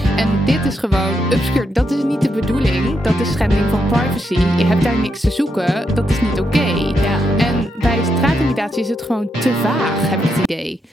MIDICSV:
0, 0, Header, 1, 8, 480
1, 0, Start_track
1, 0, Key_signature, -2, "minor"
1, 0, Tempo, 432588
1, 67, Time_signature, 4, 2, 24, 8
1, 11599, End_track
2, 0, Start_track
2, 0, Title_t, "Reed electric piano"
2, 0, Program_c, 0, 4
2, 3888, Note_on_c, 0, 67, 66
2, 3890, Note_on_c, 0, 70, 62
2, 3902, Note_on_c, 0, 74, 74
2, 4659, Note_off_c, 0, 67, 0
2, 4659, Note_off_c, 0, 70, 0
2, 4665, Note_off_c, 0, 74, 0
2, 5082, Note_on_c, 0, 67, 67
2, 5091, Note_on_c, 0, 70, 59
2, 5101, Note_on_c, 0, 74, 69
2, 5663, Note_off_c, 0, 67, 0
2, 5668, Note_off_c, 0, 70, 0
2, 5673, Note_off_c, 0, 74, 0
2, 5823, Note_on_c, 0, 67, 68
2, 5828, Note_on_c, 0, 70, 63
2, 5837, Note_on_c, 0, 74, 74
2, 6586, Note_off_c, 0, 67, 0
2, 6589, Note_off_c, 0, 70, 0
2, 6593, Note_off_c, 0, 74, 0
2, 7015, Note_on_c, 0, 67, 80
2, 7025, Note_on_c, 0, 70, 74
2, 7026, Note_on_c, 0, 74, 88
2, 7591, Note_off_c, 0, 67, 0
2, 7596, Note_off_c, 0, 70, 0
2, 7596, Note_off_c, 0, 74, 0
2, 7721, Note_on_c, 0, 67, 69
2, 7735, Note_on_c, 0, 70, 62
2, 7738, Note_on_c, 0, 74, 82
2, 8497, Note_off_c, 0, 67, 0
2, 8504, Note_off_c, 0, 70, 0
2, 8506, Note_off_c, 0, 74, 0
2, 8942, Note_on_c, 0, 67, 69
2, 8955, Note_on_c, 0, 70, 63
2, 8961, Note_on_c, 0, 76, 74
2, 9517, Note_off_c, 0, 67, 0
2, 9523, Note_off_c, 0, 70, 0
2, 9526, Note_off_c, 0, 76, 0
2, 9682, Note_on_c, 0, 67, 71
2, 9687, Note_on_c, 0, 70, 60
2, 9693, Note_on_c, 0, 72, 82
2, 10441, Note_off_c, 0, 67, 0
2, 10443, Note_off_c, 0, 70, 0
2, 10446, Note_off_c, 0, 72, 0
2, 10869, Note_on_c, 0, 67, 74
2, 10879, Note_on_c, 0, 70, 68
2, 10882, Note_on_c, 0, 74, 78
2, 11445, Note_off_c, 0, 67, 0
2, 11449, Note_off_c, 0, 70, 0
2, 11451, Note_off_c, 0, 74, 0
2, 11599, End_track
3, 0, Start_track
3, 0, Title_t, "Tonewheel organ"
3, 0, Program_c, 1, 16
3, 0, Note_on_c, 1, 62, 93
3, 95, Note_on_c, 1, 50, 53
3, 110, Note_on_c, 1, 58, 59
3, 119, Note_on_c, 1, 55, 47
3, 168, Note_off_c, 1, 62, 0
3, 399, Note_off_c, 1, 50, 0
3, 407, Note_off_c, 1, 58, 0
3, 412, Note_off_c, 1, 55, 0
3, 1305, Note_on_c, 1, 50, 46
3, 1308, Note_on_c, 1, 58, 55
3, 1310, Note_on_c, 1, 55, 43
3, 1501, Note_off_c, 1, 50, 0
3, 1502, Note_off_c, 1, 58, 0
3, 1503, Note_off_c, 1, 55, 0
3, 2004, Note_on_c, 1, 50, 55
3, 2019, Note_on_c, 1, 58, 60
3, 2027, Note_on_c, 1, 55, 48
3, 2690, Note_off_c, 1, 55, 0
3, 2700, Note_off_c, 1, 50, 0
3, 2703, Note_on_c, 1, 55, 43
3, 2713, Note_off_c, 1, 58, 0
3, 2713, Note_on_c, 1, 50, 44
3, 2726, Note_on_c, 1, 58, 50
3, 2766, Note_on_c, 1, 71, 71
3, 2791, Note_off_c, 1, 71, 0
3, 2815, Note_on_c, 1, 72, 95
3, 2916, Note_off_c, 1, 55, 0
3, 2922, Note_off_c, 1, 50, 0
3, 2928, Note_off_c, 1, 58, 0
3, 2951, Note_off_c, 1, 72, 0
3, 2966, Note_on_c, 1, 70, 73
3, 3107, Note_off_c, 1, 70, 0
3, 3110, Note_on_c, 1, 67, 80
3, 3258, Note_off_c, 1, 67, 0
3, 3294, Note_on_c, 1, 65, 79
3, 3430, Note_off_c, 1, 65, 0
3, 3445, Note_on_c, 1, 67, 78
3, 3585, Note_off_c, 1, 67, 0
3, 3585, Note_on_c, 1, 65, 81
3, 3735, Note_off_c, 1, 65, 0
3, 3773, Note_on_c, 1, 58, 88
3, 3883, Note_on_c, 1, 50, 52
3, 3889, Note_off_c, 1, 58, 0
3, 3891, Note_on_c, 1, 55, 46
3, 3902, Note_on_c, 1, 58, 58
3, 4404, Note_on_c, 1, 74, 92
3, 4536, Note_on_c, 1, 72, 88
3, 4544, Note_off_c, 1, 74, 0
3, 4572, Note_off_c, 1, 50, 0
3, 4576, Note_off_c, 1, 55, 0
3, 4582, Note_off_c, 1, 58, 0
3, 4690, Note_off_c, 1, 72, 0
3, 4705, Note_on_c, 1, 70, 74
3, 4855, Note_off_c, 1, 70, 0
3, 4880, Note_on_c, 1, 72, 80
3, 5022, Note_off_c, 1, 72, 0
3, 5055, Note_on_c, 1, 70, 82
3, 5179, Note_on_c, 1, 67, 92
3, 5190, Note_off_c, 1, 70, 0
3, 5331, Note_off_c, 1, 67, 0
3, 5359, Note_on_c, 1, 65, 81
3, 5502, Note_off_c, 1, 65, 0
3, 5512, Note_on_c, 1, 67, 91
3, 5736, Note_off_c, 1, 67, 0
3, 6070, Note_on_c, 1, 50, 51
3, 6072, Note_on_c, 1, 58, 58
3, 6074, Note_on_c, 1, 55, 51
3, 7253, Note_on_c, 1, 66, 74
3, 7276, Note_off_c, 1, 66, 0
3, 7296, Note_on_c, 1, 67, 108
3, 7743, Note_off_c, 1, 50, 0
3, 7753, Note_off_c, 1, 58, 0
3, 7756, Note_off_c, 1, 55, 0
3, 7757, Note_on_c, 1, 50, 59
3, 7766, Note_on_c, 1, 58, 61
3, 7769, Note_on_c, 1, 55, 51
3, 8208, Note_off_c, 1, 67, 0
3, 8256, Note_on_c, 1, 67, 78
3, 8431, Note_off_c, 1, 50, 0
3, 8436, Note_off_c, 1, 58, 0
3, 8438, Note_off_c, 1, 55, 0
3, 8469, Note_off_c, 1, 67, 0
3, 8492, Note_on_c, 1, 70, 84
3, 8707, Note_off_c, 1, 70, 0
3, 8712, Note_on_c, 1, 50, 46
3, 8719, Note_on_c, 1, 58, 50
3, 8720, Note_on_c, 1, 55, 41
3, 8740, Note_on_c, 1, 67, 81
3, 8921, Note_off_c, 1, 50, 0
3, 8925, Note_off_c, 1, 58, 0
3, 8926, Note_off_c, 1, 55, 0
3, 8952, Note_off_c, 1, 67, 0
3, 8972, Note_on_c, 1, 62, 81
3, 9171, Note_on_c, 1, 61, 68
3, 9188, Note_off_c, 1, 62, 0
3, 9195, Note_off_c, 1, 61, 0
3, 9215, Note_on_c, 1, 62, 96
3, 9664, Note_off_c, 1, 62, 0
3, 10395, Note_on_c, 1, 50, 51
3, 10403, Note_on_c, 1, 55, 49
3, 10408, Note_on_c, 1, 58, 59
3, 10640, Note_on_c, 1, 62, 85
3, 10865, Note_off_c, 1, 62, 0
3, 10879, Note_on_c, 1, 65, 85
3, 11075, Note_off_c, 1, 50, 0
3, 11079, Note_off_c, 1, 55, 0
3, 11082, Note_off_c, 1, 58, 0
3, 11105, Note_off_c, 1, 65, 0
3, 11118, Note_on_c, 1, 67, 90
3, 11215, Note_on_c, 1, 57, 61
3, 11246, Note_on_c, 1, 59, 63
3, 11278, Note_on_c, 1, 60, 66
3, 11296, Note_on_c, 1, 66, 75
3, 11303, Note_on_c, 1, 62, 66
3, 11328, Note_off_c, 1, 67, 0
3, 11329, Note_off_c, 1, 66, 0
3, 11341, Note_on_c, 1, 67, 97
3, 11344, Note_on_c, 1, 64, 63
3, 11385, Note_off_c, 1, 67, 0
3, 11385, Note_on_c, 1, 65, 66
3, 11398, Note_on_c, 1, 67, 66
3, 11432, Note_on_c, 1, 69, 63
3, 11458, Note_off_c, 1, 57, 0
3, 11461, Note_on_c, 1, 71, 63
3, 11474, Note_off_c, 1, 59, 0
3, 11490, Note_off_c, 1, 60, 0
3, 11495, Note_on_c, 1, 72, 65
3, 11502, Note_off_c, 1, 62, 0
3, 11523, Note_off_c, 1, 64, 0
3, 11528, Note_on_c, 1, 74, 65
3, 11543, Note_off_c, 1, 65, 0
3, 11550, Note_off_c, 1, 67, 0
3, 11553, Note_off_c, 1, 72, 0
3, 11561, Note_on_c, 1, 64, 72
3, 11562, Note_on_c, 1, 60, 73
3, 11564, Note_on_c, 1, 67, 70
3, 11567, Note_off_c, 1, 69, 0
3, 11581, Note_off_c, 1, 71, 0
3, 11599, Note_off_c, 1, 60, 0
3, 11599, Note_off_c, 1, 64, 0
3, 11599, Note_off_c, 1, 67, 0
3, 11599, Note_off_c, 1, 74, 0
3, 11599, End_track
4, 0, Start_track
4, 0, Title_t, "Overdriven electric guitar"
4, 0, Program_c, 2, 29
4, 67, Note_on_c, 2, 43, 100
4, 537, Note_off_c, 2, 43, 0
4, 553, Note_on_c, 2, 41, 100
4, 781, Note_off_c, 2, 41, 0
4, 1032, Note_on_c, 2, 53, 107
4, 1494, Note_off_c, 2, 53, 0
4, 1498, Note_on_c, 2, 48, 94
4, 1732, Note_off_c, 2, 48, 0
4, 2709, Note_on_c, 2, 43, 63
4, 2894, Note_off_c, 2, 43, 0
4, 2950, Note_on_c, 2, 48, 102
4, 3175, Note_off_c, 2, 48, 0
4, 3198, Note_on_c, 2, 43, 66
4, 3379, Note_off_c, 2, 43, 0
4, 3421, Note_on_c, 2, 53, 98
4, 3647, Note_on_c, 2, 43, 70
4, 3651, Note_off_c, 2, 53, 0
4, 3843, Note_off_c, 2, 43, 0
4, 3900, Note_on_c, 2, 43, 90
4, 4363, Note_off_c, 2, 43, 0
4, 4368, Note_on_c, 2, 41, 99
4, 4603, Note_off_c, 2, 41, 0
4, 4832, Note_on_c, 2, 53, 104
4, 5312, Note_off_c, 2, 53, 0
4, 5316, Note_on_c, 2, 48, 97
4, 5557, Note_off_c, 2, 48, 0
4, 6537, Note_on_c, 2, 43, 67
4, 6727, Note_off_c, 2, 43, 0
4, 6774, Note_on_c, 2, 48, 105
4, 6995, Note_on_c, 2, 43, 70
4, 7006, Note_off_c, 2, 48, 0
4, 7196, Note_off_c, 2, 43, 0
4, 7248, Note_on_c, 2, 53, 102
4, 7484, Note_off_c, 2, 53, 0
4, 7488, Note_on_c, 2, 43, 73
4, 7683, Note_off_c, 2, 43, 0
4, 7713, Note_on_c, 2, 43, 103
4, 8197, Note_off_c, 2, 43, 0
4, 8202, Note_on_c, 2, 41, 105
4, 8441, Note_off_c, 2, 41, 0
4, 8675, Note_on_c, 2, 53, 103
4, 9159, Note_off_c, 2, 53, 0
4, 9177, Note_on_c, 2, 48, 107
4, 9410, Note_off_c, 2, 48, 0
4, 10382, Note_on_c, 2, 46, 97
4, 10856, Note_off_c, 2, 46, 0
4, 10857, Note_on_c, 2, 43, 98
4, 11332, Note_on_c, 2, 46, 103
4, 11334, Note_off_c, 2, 43, 0
4, 11558, Note_off_c, 2, 46, 0
4, 11562, Note_on_c, 2, 48, 100
4, 11599, Note_off_c, 2, 48, 0
4, 11599, End_track
5, 0, Start_track
5, 0, Title_t, "Picked electric bass"
5, 0, Program_c, 3, 34
5, 52, Note_on_c, 3, 31, 87
5, 503, Note_off_c, 3, 31, 0
5, 539, Note_on_c, 3, 29, 88
5, 764, Note_off_c, 3, 29, 0
5, 1018, Note_on_c, 3, 41, 93
5, 1465, Note_off_c, 3, 41, 0
5, 1501, Note_on_c, 3, 36, 90
5, 1723, Note_off_c, 3, 36, 0
5, 2686, Note_on_c, 3, 31, 77
5, 2914, Note_off_c, 3, 31, 0
5, 2931, Note_on_c, 3, 36, 93
5, 3157, Note_off_c, 3, 36, 0
5, 3175, Note_on_c, 3, 31, 70
5, 3398, Note_off_c, 3, 31, 0
5, 3424, Note_on_c, 3, 41, 81
5, 3643, Note_off_c, 3, 41, 0
5, 3651, Note_on_c, 3, 31, 77
5, 3876, Note_off_c, 3, 31, 0
5, 3896, Note_on_c, 3, 31, 83
5, 4341, Note_off_c, 3, 31, 0
5, 4364, Note_on_c, 3, 29, 81
5, 4592, Note_off_c, 3, 29, 0
5, 4852, Note_on_c, 3, 41, 89
5, 5298, Note_off_c, 3, 41, 0
5, 5330, Note_on_c, 3, 36, 86
5, 5555, Note_off_c, 3, 36, 0
5, 6527, Note_on_c, 3, 31, 79
5, 6753, Note_off_c, 3, 31, 0
5, 6773, Note_on_c, 3, 36, 98
5, 6996, Note_off_c, 3, 36, 0
5, 7013, Note_on_c, 3, 31, 81
5, 7236, Note_off_c, 3, 31, 0
5, 7252, Note_on_c, 3, 41, 84
5, 7476, Note_off_c, 3, 41, 0
5, 7502, Note_on_c, 3, 31, 79
5, 7722, Note_off_c, 3, 31, 0
5, 7734, Note_on_c, 3, 31, 94
5, 8181, Note_off_c, 3, 31, 0
5, 8203, Note_on_c, 3, 29, 85
5, 8432, Note_off_c, 3, 29, 0
5, 8697, Note_on_c, 3, 41, 91
5, 9144, Note_off_c, 3, 41, 0
5, 9177, Note_on_c, 3, 36, 98
5, 9401, Note_off_c, 3, 36, 0
5, 11599, End_track
6, 0, Start_track
6, 0, Title_t, "Muted overdriven electric guitar strokes"
6, 801, Note_on_c, 9, 29, 54
6, 912, Note_off_c, 9, 29, 0
6, 4614, Note_on_c, 9, 29, 50
6, 4725, Note_off_c, 9, 29, 0
6, 8445, Note_on_c, 9, 29, 58
6, 8556, Note_off_c, 9, 29, 0
6, 11599, End_track
7, 0, Start_track
7, 0, Title_t, "Muted picked electric bass strokes"
7, 787, Note_on_c, 9, 29, 39
7, 898, Note_off_c, 9, 29, 0
7, 4614, Note_on_c, 9, 29, 40
7, 4725, Note_off_c, 9, 29, 0
7, 8458, Note_on_c, 9, 29, 42
7, 8569, Note_off_c, 9, 29, 0
7, 11599, End_track
8, 0, Start_track
8, 0, Title_t, "Drums"
8, 58, Note_on_c, 9, 42, 80
8, 61, Note_on_c, 9, 36, 93
8, 169, Note_off_c, 9, 42, 0
8, 172, Note_off_c, 9, 36, 0
8, 294, Note_on_c, 9, 42, 60
8, 405, Note_off_c, 9, 42, 0
8, 542, Note_on_c, 9, 42, 94
8, 554, Note_on_c, 9, 38, 117
8, 653, Note_off_c, 9, 42, 0
8, 665, Note_off_c, 9, 38, 0
8, 786, Note_on_c, 9, 42, 61
8, 897, Note_off_c, 9, 42, 0
8, 1021, Note_on_c, 9, 36, 93
8, 1023, Note_on_c, 9, 42, 82
8, 1132, Note_off_c, 9, 36, 0
8, 1134, Note_off_c, 9, 42, 0
8, 1263, Note_on_c, 9, 42, 62
8, 1374, Note_off_c, 9, 42, 0
8, 1497, Note_on_c, 9, 42, 80
8, 1509, Note_on_c, 9, 38, 97
8, 1608, Note_off_c, 9, 42, 0
8, 1620, Note_off_c, 9, 38, 0
8, 1738, Note_on_c, 9, 42, 64
8, 1849, Note_off_c, 9, 42, 0
8, 1973, Note_on_c, 9, 42, 90
8, 1978, Note_on_c, 9, 36, 94
8, 2084, Note_off_c, 9, 42, 0
8, 2089, Note_off_c, 9, 36, 0
8, 2216, Note_on_c, 9, 42, 64
8, 2327, Note_off_c, 9, 42, 0
8, 2349, Note_on_c, 9, 38, 32
8, 2452, Note_on_c, 9, 42, 98
8, 2460, Note_off_c, 9, 38, 0
8, 2464, Note_on_c, 9, 38, 113
8, 2563, Note_off_c, 9, 42, 0
8, 2575, Note_off_c, 9, 38, 0
8, 2696, Note_on_c, 9, 42, 66
8, 2807, Note_off_c, 9, 42, 0
8, 2935, Note_on_c, 9, 36, 98
8, 2939, Note_on_c, 9, 42, 99
8, 3046, Note_off_c, 9, 36, 0
8, 3050, Note_off_c, 9, 42, 0
8, 3181, Note_on_c, 9, 42, 66
8, 3292, Note_off_c, 9, 42, 0
8, 3424, Note_on_c, 9, 42, 88
8, 3436, Note_on_c, 9, 38, 97
8, 3535, Note_off_c, 9, 42, 0
8, 3547, Note_off_c, 9, 38, 0
8, 3675, Note_on_c, 9, 38, 56
8, 3785, Note_on_c, 9, 43, 82
8, 3786, Note_off_c, 9, 38, 0
8, 3896, Note_off_c, 9, 43, 0
8, 3896, Note_on_c, 9, 36, 99
8, 3902, Note_on_c, 9, 42, 79
8, 4007, Note_off_c, 9, 36, 0
8, 4013, Note_off_c, 9, 42, 0
8, 4144, Note_on_c, 9, 42, 59
8, 4255, Note_off_c, 9, 42, 0
8, 4379, Note_on_c, 9, 42, 97
8, 4391, Note_on_c, 9, 38, 113
8, 4490, Note_off_c, 9, 42, 0
8, 4502, Note_off_c, 9, 38, 0
8, 4613, Note_on_c, 9, 42, 65
8, 4724, Note_off_c, 9, 42, 0
8, 4850, Note_on_c, 9, 36, 97
8, 4858, Note_on_c, 9, 42, 86
8, 4961, Note_off_c, 9, 36, 0
8, 4969, Note_off_c, 9, 42, 0
8, 5100, Note_on_c, 9, 42, 70
8, 5210, Note_off_c, 9, 42, 0
8, 5334, Note_on_c, 9, 42, 83
8, 5346, Note_on_c, 9, 38, 99
8, 5445, Note_off_c, 9, 42, 0
8, 5457, Note_off_c, 9, 38, 0
8, 5592, Note_on_c, 9, 42, 62
8, 5703, Note_off_c, 9, 42, 0
8, 5816, Note_on_c, 9, 36, 100
8, 5822, Note_on_c, 9, 42, 84
8, 5927, Note_off_c, 9, 36, 0
8, 5933, Note_off_c, 9, 42, 0
8, 6057, Note_on_c, 9, 42, 61
8, 6168, Note_off_c, 9, 42, 0
8, 6294, Note_on_c, 9, 42, 102
8, 6306, Note_on_c, 9, 38, 110
8, 6405, Note_off_c, 9, 42, 0
8, 6417, Note_off_c, 9, 38, 0
8, 6536, Note_on_c, 9, 42, 68
8, 6647, Note_off_c, 9, 42, 0
8, 6770, Note_on_c, 9, 42, 95
8, 6773, Note_on_c, 9, 36, 107
8, 6881, Note_off_c, 9, 42, 0
8, 6884, Note_off_c, 9, 36, 0
8, 7015, Note_on_c, 9, 42, 72
8, 7126, Note_off_c, 9, 42, 0
8, 7254, Note_on_c, 9, 42, 89
8, 7266, Note_on_c, 9, 38, 105
8, 7365, Note_off_c, 9, 42, 0
8, 7377, Note_off_c, 9, 38, 0
8, 7495, Note_on_c, 9, 42, 68
8, 7606, Note_off_c, 9, 42, 0
8, 7735, Note_on_c, 9, 36, 99
8, 7738, Note_on_c, 9, 42, 91
8, 7846, Note_off_c, 9, 36, 0
8, 7849, Note_off_c, 9, 42, 0
8, 7983, Note_on_c, 9, 42, 68
8, 8094, Note_off_c, 9, 42, 0
8, 8109, Note_on_c, 9, 38, 35
8, 8211, Note_on_c, 9, 42, 94
8, 8220, Note_off_c, 9, 38, 0
8, 8224, Note_on_c, 9, 38, 112
8, 8322, Note_off_c, 9, 42, 0
8, 8335, Note_off_c, 9, 38, 0
8, 8454, Note_on_c, 9, 42, 67
8, 8565, Note_off_c, 9, 42, 0
8, 8687, Note_on_c, 9, 42, 92
8, 8695, Note_on_c, 9, 36, 105
8, 8798, Note_off_c, 9, 42, 0
8, 8806, Note_off_c, 9, 36, 0
8, 8932, Note_on_c, 9, 42, 68
8, 9043, Note_off_c, 9, 42, 0
8, 9176, Note_on_c, 9, 42, 82
8, 9188, Note_on_c, 9, 38, 102
8, 9287, Note_off_c, 9, 42, 0
8, 9299, Note_off_c, 9, 38, 0
8, 9424, Note_on_c, 9, 42, 65
8, 9535, Note_off_c, 9, 42, 0
8, 11130, Note_on_c, 9, 38, 55
8, 11241, Note_off_c, 9, 38, 0
8, 11367, Note_on_c, 9, 38, 88
8, 11478, Note_off_c, 9, 38, 0
8, 11497, Note_on_c, 9, 38, 88
8, 11599, Note_off_c, 9, 38, 0
8, 11599, End_track
0, 0, End_of_file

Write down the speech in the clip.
En dit is gewoon upskirt. Dat is niet de bedoeling. Dat is schending van privacy. Je hebt daar niks te zoeken. Dat is niet oké. Ja. En bij straatintimidatie is het gewoon te vaag, heb ik het idee.